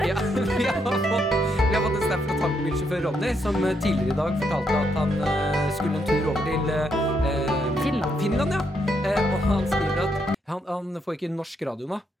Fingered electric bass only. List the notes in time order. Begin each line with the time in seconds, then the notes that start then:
Already playing: G1
0.35 G2
0.75 G2
1.31 G1
1.60 D2
2.03 D2
2.59 D3
3.00 D3
3.28 B1
3.55 A1
3.83 G1
4.26 D2
4.67 G1
5.24 G1
5.80 G2
6.08 D2
6.51 A1
6.92 D2
7.48 D2
8.03 D3
8.32 G1
8.75 D2
9.16 G1
9.72 G1
10.27 G2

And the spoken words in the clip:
Ja, vi, har fått, vi har fått en snap fra tankbilsjåfør Ronny, som eh, tidligere i dag fortalte at han eh, skulle en tur over til eh, eh, Finland. Finland ja. Og han skriver at han, han får ikke norsk radio nå.